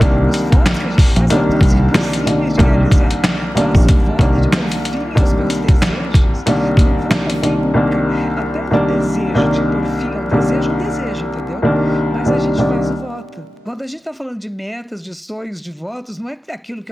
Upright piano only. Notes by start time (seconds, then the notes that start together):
0.00 C2 D#3 G3 A#3 D4
1.30 C2 D#3 G3 A#3 D4
1.93 C2 D#3 G3 A#3 D4
2.25 C2 D#3 G3 A#3 D4
2.58 C2 D#3 G3 A#3 D4
3.55 C2 D#3 G3 A#3 D4
4.19 C2 D#3 G3 A#3 D4
5.15 C2 D#3 G3 A#3 D4
6.46 C2 D#3 G3 A#3 D4
7.09 C2 D#3 G3 A#3 D4
7.42 C2 D#3 G3 A#3 D4
7.74 C2 D#3 G3 A#3 D4
8.71 C2 D#3 G3 A#3 D4
9.35 C2 D#3 G3 A#3 D4
10.31 C2 D#3 G3 A#3 D4
11.62 C2 D#3 G3 A#3 D4
12.25 C2 D#3 G3 A#3 D4
12.57 C2 D#3 G3 A#3 D4